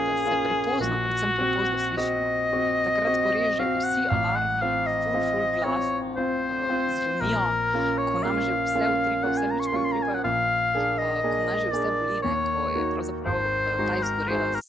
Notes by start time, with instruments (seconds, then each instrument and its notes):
Already playing: grand piano A#3 C#4 F4, oboe G#4
0.26 grand piano A#3 C#4 F4
0.80 grand piano A#1, oboe F#4
1.38 grand piano C4 F#4
1.97 grand piano C4 F#4, oboe D#5
2.53 grand piano C4 F#4
3.07 grand piano C4 F#4
3.59 grand piano C4 F#4, oboe F5
3.84 oboe F#5
4.10 grand piano A1, oboe F5
4.36 oboe F#5
4.62 grand piano C4 F4, oboe F5
4.87 oboe D#5
5.14 grand piano C4 F4
5.64 grand piano C4 F4, oboe C#5
6.16 grand piano C4 F4, oboe C5
6.69 grand piano C4 F4
7.20 grand piano A#1, oboe A#4
7.74 grand piano A#3 C#4 F4
7.98 oboe C#5
8.23 grand piano A#3 C#4 F4, oboe F5
8.75 grand piano A#3 C#4 F4
9.23 grand piano A#3 C#4 F4, oboe F#5
9.37 oboe G#5
9.51 oboe A#5
9.60 oboe C#6
9.67 oboe C6
9.72 grand piano A#3 C#4 F4
9.76 oboe C#6
9.84 oboe C6
9.92 oboe A#5
10.03 oboe G#5
10.14 oboe F#5
10.24 grand piano A#1, oboe F5
10.75 grand piano A#3 D4 G#4
10.98 oboe D#5
11.24 grand piano A#3 D4 G#4
11.72 grand piano A#3 D4 G#4, oboe D5
12.23 grand piano D#2, oboe C#5
12.75 grand piano A#3 D#4 F#4
13.26 grand piano G#1, oboe C5
13.78 grand piano G#3 D#4 F#4
14.03 oboe A#4
14.28 grand piano G#3 D#4 F#4, oboe C5
14.54 oboe A#4